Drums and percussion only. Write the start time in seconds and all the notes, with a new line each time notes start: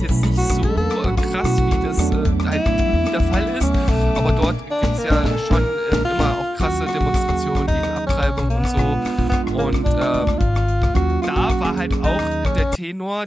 0.09 kick, closed hi-hat
0.22 cross-stick, closed hi-hat
0.36 closed hi-hat
0.49 kick, cross-stick, closed hi-hat
0.63 kick, closed hi-hat
0.77 closed hi-hat
0.90 cross-stick, closed hi-hat
1.04 kick
1.17 kick, cross-stick, closed hi-hat
1.31 closed hi-hat
1.44 cross-stick, closed hi-hat
1.58 kick, closed hi-hat
1.71 kick, cross-stick, closed hi-hat
1.98 cross-stick, closed hi-hat
2.12 kick, closed hi-hat
2.25 kick, closed hi-hat
2.40 cross-stick
2.51 closed hi-hat
2.65 kick, cross-stick, closed hi-hat
2.79 kick, closed hi-hat
3.06 cross-stick, closed hi-hat
3.19 kick, closed hi-hat
3.33 kick, cross-stick, closed hi-hat
3.47 closed hi-hat
3.60 cross-stick, closed hi-hat
3.74 kick, closed hi-hat
3.88 kick, cross-stick, closed hi-hat
4.01 closed hi-hat
4.15 cross-stick, closed hi-hat
4.29 kick, closed hi-hat
4.42 kick, snare
4.83 kick, snare
5.10 kick, snare
5.24 kick, snare
5.51 kick, snare
5.92 kick, snare
6.19 kick, snare
6.60 kick, cross-stick, closed hi-hat
6.74 closed hi-hat
6.88 cross-stick, closed hi-hat
7.01 kick, closed hi-hat
7.14 kick, cross-stick, closed hi-hat
7.28 cross-stick, closed hi-hat
7.41 closed hi-hat
7.55 kick, cross-stick, closed hi-hat
7.68 kick, closed hi-hat
7.83 cross-stick
7.96 closed hi-hat
8.09 kick, cross-stick, closed hi-hat
8.23 kick, closed hi-hat
8.37 cross-stick, closed hi-hat
8.50 closed hi-hat
8.64 kick, cross-stick
8.77 kick, cross-stick, closed hi-hat
9.05 cross-stick, closed hi-hat
9.19 kick, closed hi-hat
9.32 kick, cross-stick, closed hi-hat
9.47 cross-stick
9.60 closed hi-hat
9.73 kick, cross-stick, closed hi-hat
9.86 kick, closed hi-hat
10.02 cross-stick
10.14 closed hi-hat
10.27 kick, cross-stick
10.41 kick, closed hi-hat
10.55 cross-stick, closed hi-hat
10.68 closed hi-hat
10.82 kick, cross-stick
10.95 kick, cross-stick, closed hi-hat
11.10 closed hi-hat
11.23 cross-stick, closed hi-hat
11.36 kick, closed hi-hat
11.50 kick, cross-stick, closed hi-hat
11.64 cross-stick, closed hi-hat
11.77 closed hi-hat
11.91 kick, cross-stick, closed hi-hat
12.04 kick, closed hi-hat
12.19 cross-stick
12.31 closed hi-hat
12.45 kick, cross-stick, closed hi-hat
12.58 kick, closed hi-hat
12.72 closed hi-hat